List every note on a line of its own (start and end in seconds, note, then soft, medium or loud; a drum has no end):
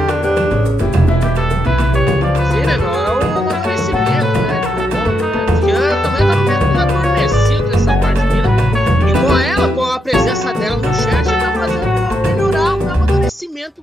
0.00 0.46 E2 loud
0.00 0.18 D3 medium
0.00 0.18 D4 medium
0.00 0.11 G4 loud
0.00 0.19 D5 medium
0.08 0.23 D4 medium
0.08 high bongo medium
0.08 high conga soft
0.08 high timbale loud
0.08 claves medium
0.08 maracas medium
0.23 0.46 G3 medium
0.23 0.65 D4 loud
0.23 0.47 G4 medium
0.23 0.47 B4 medium
0.23 high bongo soft
0.23 high conga soft
0.23 maracas medium
0.36 high bongo medium
0.36 high conga medium
0.36 high timbale medium
0.36 low timbale medium
0.36 claves medium
0.36 maracas medium
0.51 0.78 A1 medium
0.51 0.75 C#3 medium
0.51 0.75 C#4 medium
0.51 0.75 C#5 medium
0.51 high conga soft
0.51 high timbale medium
0.51 maracas soft
0.65 high bongo medium
0.65 maracas medium
0.79 0.93 F#1 medium
0.79 1.03 E3 medium
0.79 1.04 E4 medium
0.79 1.04 G4 medium
0.79 high bongo medium
0.79 high conga soft
0.79 high timbale medium
0.79 maracas medium
0.93 1.59 E1 loud
0.93 low bongo medium
0.93 high conga medium
0.93 high timbale medium
0.93 low timbale medium
0.93 claves medium
0.93 maracas medium
1.07 1.20 E3 medium
1.07 1.20 E4 medium
1.07 1.20 E5 medium
1.07 low bongo medium
1.07 maracas soft
1.21 1.34 E3 medium
1.21 1.34 E4 medium
1.21 1.36 G4 medium
1.21 1.34 E5 medium
1.21 high bongo medium
1.21 high conga soft
1.21 high timbale medium
1.21 maracas medium
1.35 1.60 G3 medium
1.35 1.60 G4 medium
1.35 1.63 A4 loud
1.35 1.60 B4 medium
1.35 high bongo soft
1.35 high conga soft
1.35 high timbale medium
1.35 claves medium
1.35 maracas medium
1.50 high bongo medium
1.50 high conga medium
1.50 low timbale medium
1.50 maracas medium
1.65 2.04 B1 medium
1.65 1.77 E3 medium
1.65 1.77 E4 medium
1.65 1.92 B4 loud
1.65 1.77 E5 medium
1.65 high conga soft
1.65 high timbale medium
1.65 maracas soft
1.78 1.91 E3 medium
1.78 1.91 E4 medium
1.78 1.91 E5 medium
1.78 high bongo medium
1.78 high conga soft
1.78 low conga medium
1.78 high timbale medium
1.78 claves medium
1.78 maracas medium
1.93 2.16 G3 medium
1.93 2.17 G4 medium
1.93 2.17 B4 medium
1.93 2.21 C#5 medium
1.93 high bongo soft
1.93 high conga soft
1.93 low conga medium
1.93 maracas medium
2.07 2.73 C#2 loud
2.07 high bongo medium
2.07 low bongo medium
2.07 high conga medium
2.07 high timbale medium
2.07 low timbale medium
2.07 maracas medium
2.21 2.45 F3 medium
2.21 2.45 F4 medium
2.21 2.36 D5 medium
2.21 2.45 F5 medium
2.21 high bongo soft
2.21 high conga medium
2.21 high timbale medium
2.21 maracas soft
2.35 2.51 B4 loud
2.35 high bongo medium
2.35 high conga soft
2.35 high timbale medium
2.35 claves medium
2.35 maracas medium
2.49 2.62 F3 medium
2.49 2.62 F4 medium
2.49 2.58 B4 medium
2.49 2.62 F5 medium
2.49 high bongo soft
2.49 high conga soft
2.49 maracas medium
2.64 2.76 G#3 medium
2.64 2.76 G#4 medium
2.64 2.76 B4 medium
2.64 2.73 B4 loud
2.64 high bongo medium
2.64 high conga medium
2.64 high timbale medium
2.64 low timbale medium
2.64 claves medium
2.64 maracas medium
2.78 3.05 F2 medium
2.78 3.02 G#3 medium
2.78 3.02 G#4 medium
2.78 2.96 A4 medium
2.78 3.02 B4 medium
2.78 high conga soft
2.78 high timbale medium
2.78 maracas soft
2.93 3.36 G#4 loud
2.93 high bongo medium
2.93 high conga soft
2.93 maracas medium
3.07 3.20 F2 medium
3.07 3.30 G#3 medium
3.07 3.30 G#4 medium
3.07 3.30 B4 medium
3.07 high conga soft
3.07 high timbale medium
3.07 maracas medium
3.21 3.87 F#2 medium
3.21 high bongo medium
3.21 low bongo medium
3.21 high conga medium
3.21 high timbale medium
3.21 low timbale medium
3.21 claves medium
3.21 maracas medium
3.35 3.47 F#3 medium
3.35 3.47 F#4 medium
3.35 3.47 F#5 medium
3.35 high bongo soft
3.35 maracas soft
3.50 3.62 F#3 medium
3.50 3.58 E4 medium
3.50 3.62 F#4 medium
3.50 3.62 F#5 medium
3.50 high bongo medium
3.50 high conga soft
3.50 high timbale medium
3.50 maracas medium
3.63 3.87 A3 medium
3.63 3.91 F#4 loud
3.63 3.87 A4 medium
3.63 3.88 C#5 medium
3.63 high bongo soft
3.63 high conga soft
3.63 high timbale medium
3.63 claves medium
3.63 maracas medium
3.78 high bongo medium
3.78 high conga medium
3.78 low timbale medium
3.78 maracas medium
3.92 4.32 A2 loud
3.92 4.04 F#3 medium
3.92 4.04 F#4 medium
3.92 4.20 A4 loud
3.92 4.04 F#5 medium
3.92 high conga soft
3.92 high timbale medium
3.92 maracas soft
4.06 4.18 F#3 medium
4.06 4.18 F#4 medium
4.06 4.18 F#5 medium
4.06 high bongo medium
4.06 high conga soft
4.06 low conga medium
4.06 high timbale medium
4.06 claves medium
4.06 maracas medium
4.21 4.44 A3 medium
4.21 4.44 A4 medium
4.21 4.53 B4 medium
4.21 4.44 C#5 medium
4.21 high bongo soft
4.21 high conga soft
4.21 maracas medium
4.34 5.00 B1 medium
4.34 high bongo medium
4.34 low bongo medium
4.34 high conga medium
4.34 high timbale medium
4.34 low timbale medium
4.34 maracas medium
4.49 4.72 F#3 medium
4.49 4.72 F#4 medium
4.49 4.67 C#5 loud
4.49 4.72 F#5 medium
4.49 high bongo soft
4.49 high conga medium
4.49 high timbale medium
4.49 maracas soft
4.63 4.78 A4 medium
4.63 high bongo medium
4.63 high conga soft
4.63 high timbale medium
4.63 claves medium
4.63 maracas medium
4.77 4.88 F#3 medium
4.77 4.89 F#4 medium
4.77 4.85 A4 loud
4.77 4.89 F#5 medium
4.77 high bongo soft
4.77 high conga soft
4.77 maracas medium
4.91 5.03 A3 medium
4.91 5.03 A4 medium
4.91 5.06 A4 loud
4.91 5.03 B4 medium
4.91 high bongo medium
4.91 high conga medium
4.91 high timbale loud
4.91 low timbale medium
4.91 claves medium
4.91 maracas medium
5.05 5.32 F#2 medium
5.05 5.28 A3 medium
5.05 5.20 F#4 medium
5.05 5.29 A4 medium
5.05 5.29 B4 medium
5.05 high conga soft
5.05 high timbale medium
5.05 maracas soft
5.19 5.60 D#4 loud
5.19 high bongo medium
5.19 high conga soft
5.19 maracas medium
5.33 5.47 F#2 medium
5.33 5.57 A3 medium
5.33 5.57 A4 medium
5.33 5.57 B4 medium
5.33 high conga soft
5.33 high timbale medium
5.48 6.13 E2 medium
5.48 high bongo medium
5.48 low bongo medium
5.48 high conga medium
5.48 high timbale medium
5.48 low timbale medium
5.48 claves medium
5.48 maracas medium
5.61 5.74 G3 medium
5.61 5.74 G4 medium
5.61 5.74 G5 medium
5.61 high bongo soft
5.61 maracas soft
5.75 5.87 G3 medium
5.75 5.88 G4 medium
5.75 5.90 G4 medium
5.75 5.88 G5 medium
5.75 high bongo medium
5.75 high conga soft
5.75 high timbale medium
5.75 maracas medium
5.90 6.13 B3 medium
5.90 6.17 A4 loud
5.90 6.13 B4 medium
5.90 6.13 D5 medium
5.90 high conga soft
5.90 high timbale loud
5.90 claves medium
6.04 high bongo medium
6.04 high conga medium
6.04 low timbale medium
6.04 maracas medium
6.18 6.58 G2 medium
6.18 6.30 G3 medium
6.18 6.30 G4 medium
6.18 6.46 B4 loud
6.18 6.30 G5 medium
6.18 high conga soft
6.18 high timbale medium
6.18 maracas soft
6.32 6.44 G3 medium
6.32 6.44 G4 medium
6.32 6.44 G5 medium
6.32 high bongo medium
6.32 high conga soft
6.32 low conga medium
6.32 high timbale loud
6.32 claves medium
6.32 maracas medium
6.46 6.70 B3 medium
6.46 6.70 B4 medium
6.46 6.74 C#5 medium
6.46 6.70 D5 medium
6.46 high bongo soft
6.46 high conga soft
6.46 maracas medium
6.61 7.26 C#2 medium
6.61 high bongo medium
6.61 low bongo medium
6.61 high conga medium
6.61 high timbale medium
6.61 low timbale medium
6.61 maracas medium
6.74 6.98 F3 medium
6.74 6.98 F4 medium
6.74 6.91 D5 medium
6.74 6.98 F5 medium
6.74 high bongo soft
6.74 high conga medium
6.74 high timbale medium
6.74 maracas soft
6.89 7.03 B4 medium
6.89 high bongo medium
6.89 high conga soft
6.89 high timbale medium
6.89 claves medium
6.89 maracas medium
7.03 7.15 F3 medium
7.03 7.15 F4 medium
7.03 7.30 C#5 loud
7.03 7.15 F5 medium
7.03 high bongo soft
7.03 high conga soft
7.03 maracas medium
7.16 7.29 G#3 medium
7.16 7.29 G#4 medium
7.16 7.29 B4 medium
7.16 high bongo medium
7.16 high conga medium
7.16 high timbale loud
7.16 low timbale medium
7.16 claves medium
7.16 maracas medium
7.31 7.58 G#1 medium
7.31 7.54 G#3 medium
7.31 7.55 G#4 medium
7.31 7.55 B4 medium
7.31 7.58 D5 medium
7.31 high conga soft
7.31 high timbale medium
7.31 maracas soft
7.45 high bongo medium
7.45 high conga soft
7.45 maracas medium
7.59 7.73 G#1 medium
7.59 7.82 G#3 medium
7.59 7.83 G#4 medium
7.59 7.83 B4 medium
7.59 high conga soft
7.59 high timbale medium
7.73 8.39 F#1 loud
7.73 high bongo medium
7.73 low bongo medium
7.73 high conga medium
7.73 high timbale loud
7.73 low timbale medium
7.73 claves medium
7.73 maracas medium
7.87 7.99 F#3 medium
7.87 7.99 F#4 medium
7.87 7.99 F#5 medium
7.87 7.95 G#5 loud
7.87 high bongo soft
7.87 maracas soft
8.01 8.13 F#3 medium
8.01 8.13 F#4 medium
8.01 8.09 A4 loud
8.01 8.14 F#5 medium
8.01 high bongo medium
8.01 high conga soft
8.01 high timbale medium
8.01 maracas medium
8.15 8.39 A3 medium
8.15 8.39 A4 medium
8.15 8.43 A4 loud
8.15 8.39 C#5 medium
8.15 high bongo soft
8.15 high conga soft
8.15 high timbale medium
8.15 claves medium
8.15 maracas medium
8.30 high bongo medium
8.30 high conga loud
8.30 low timbale medium
8.30 maracas medium
8.44 8.83 A1 loud
8.44 8.56 F#3 medium
8.44 8.56 F#4 medium
8.44 8.72 B4 loud
8.44 8.56 F#5 medium
8.44 high conga soft
8.44 high timbale medium
8.44 maracas soft
8.58 8.70 F#3 medium
8.58 8.70 F#4 medium
8.58 8.70 F#5 medium
8.58 high bongo medium
8.58 high conga soft
8.58 low conga medium
8.58 high timbale loud
8.58 claves medium
8.58 maracas medium
8.72 8.96 A3 medium
8.72 8.96 A4 medium
8.72 8.96 C#5 medium
8.72 9.04 C#5 loud
8.72 high bongo soft
8.72 high conga soft
8.72 maracas medium
8.86 9.13 E1 loud
8.86 high bongo medium
8.86 low bongo medium
8.86 high conga medium
8.86 high timbale medium
8.86 low timbale medium
8.86 maracas medium
9.01 9.13 G3 medium
9.01 9.13 G4 loud
9.01 9.14 D5 medium
9.01 9.13 G5 medium
9.01 high bongo soft
9.01 high conga medium
9.01 high timbale medium
9.01 maracas soft
9.14 9.25 E2 loud
9.14 9.24 E4 medium
9.14 9.24 G4 loud
9.14 9.21 B4 medium
9.14 9.24 B4 loud
9.14 low bongo loud
9.14 high conga loud
9.14 high timbale loud
9.14 claves loud
9.14 maracas loud
9.28 9.39 E2 medium
9.28 9.38 E4 loud
9.28 9.38 G4 loud
9.28 9.38 B4 medium
9.28 9.36 B4 loud
9.28 low bongo loud
9.28 high conga medium
9.28 high timbale loud
9.28 claves loud
9.28 maracas loud
9.56 9.67 E2 medium
9.56 9.66 E4 loud
9.56 9.66 G4 loud
9.56 9.66 B4 loud
9.56 9.65 B4 loud
9.56 low bongo loud
9.56 high conga medium
9.56 high timbale loud
9.56 claves loud
9.56 maracas loud
10.13 10.24 A1 loud
10.13 10.22 F4 loud
10.13 10.22 G4 loud
10.13 10.22 A4 loud
10.13 10.20 C#5 loud
10.13 low bongo loud
10.13 high conga loud
10.13 high timbale medium
10.13 claves loud
10.13 maracas loud
10.27 10.51 F#3 medium
10.27 10.51 F#4 medium
10.27 10.41 F#4 medium
10.27 10.51 F#5 medium
10.27 high bongo medium
10.27 high conga soft
10.27 high timbale medium
10.27 maracas medium
10.40 10.68 F#4 medium
10.40 high bongo soft
10.40 high conga soft
10.40 high timbale medium
10.40 claves medium
10.55 10.79 A3 medium
10.55 10.79 A4 medium
10.55 10.79 B4 medium
10.55 high bongo medium
10.55 high conga medium
10.55 low timbale medium
10.55 maracas medium
10.69 11.09 A1 medium
10.69 high conga soft
10.69 high timbale medium
10.69 maracas soft
10.83 10.95 F#3 medium
10.83 10.95 F#4 medium
10.83 11.11 A4 medium
10.83 10.96 F#5 medium
10.83 high bongo medium
10.83 high conga soft
10.83 low conga medium
10.83 high timbale loud
10.83 claves medium
10.83 maracas medium
10.97 11.21 A3 medium
10.97 11.21 A4 medium
10.97 11.21 B4 medium
10.97 high bongo soft
10.97 high conga soft
10.97 low conga medium
10.97 maracas medium
11.11 11.77 D2 medium
11.11 11.19 B4 loud
11.11 high bongo medium
11.11 low bongo medium
11.11 high conga medium
11.11 high timbale medium
11.11 low timbale medium
11.11 maracas medium
11.26 11.49 F#3 medium
11.26 11.49 F#4 medium
11.26 11.58 A4 loud
11.26 11.49 F#5 medium
11.26 high bongo soft
11.26 high timbale medium
11.26 maracas soft
11.40 high bongo medium
11.40 high conga soft
11.40 high timbale medium
11.40 claves medium
11.40 maracas medium
11.53 11.77 A3 medium
11.53 11.69 G4 medium
11.53 11.77 A4 medium
11.53 11.77 C5 medium
11.53 high bongo soft
11.53 high conga soft
11.53 maracas medium
11.67 11.76 F#4 medium
11.67 high bongo medium
11.67 high conga medium
11.67 high timbale medium
11.67 low timbale medium
11.67 claves medium
11.67 maracas medium
11.82 12.08 A1 medium
11.82 12.05 F#3 medium
11.82 12.05 F#4 medium
11.82 12.36 F#4 medium
11.82 12.05 F#5 medium
11.82 high conga soft
11.82 high timbale medium
11.82 maracas soft
11.96 high bongo medium
11.96 high conga soft
11.96 maracas medium
12.10 12.23 A1 medium
12.10 12.33 A3 medium
12.10 12.34 A4 medium
12.10 12.34 C5 medium
12.10 high conga soft
12.10 high timbale medium
12.10 maracas medium
12.24 12.89 G1 medium
12.24 high bongo medium
12.24 low bongo medium
12.24 high conga medium
12.24 high timbale medium
12.24 low timbale medium
12.24 claves medium
12.24 maracas medium
12.38 12.50 G3 medium
12.38 12.50 G4 medium
12.38 12.50 G5 medium
12.38 high bongo soft
12.38 high conga medium
12.38 maracas soft
12.52 12.75 G3 medium
12.52 12.75 G4 medium
12.52 12.75 G5 medium
12.52 high bongo medium
12.52 high conga soft
12.52 high timbale medium
12.52 maracas medium
12.66 high bongo soft
12.66 high conga soft
12.66 high timbale medium
12.66 claves medium
12.66 maracas medium
12.80 13.04 B3 medium
12.80 13.04 B4 medium
12.80 13.04 D5 medium
12.80 high bongo medium
12.80 high conga medium
12.80 low timbale medium
12.80 maracas medium
12.94 13.29 D2 loud
12.94 high conga soft
12.94 high timbale medium
12.94 maracas soft
13.08 13.20 G3 medium
13.08 13.20 G4 medium
13.08 13.20 G5 medium
13.08 high bongo medium
13.08 high conga soft
13.08 low conga medium
13.08 high timbale medium
13.08 claves medium
13.08 maracas medium
13.22 13.29 B3 medium
13.22 13.29 B4 medium
13.22 13.29 D5 medium
13.22 high bongo soft
13.22 maracas medium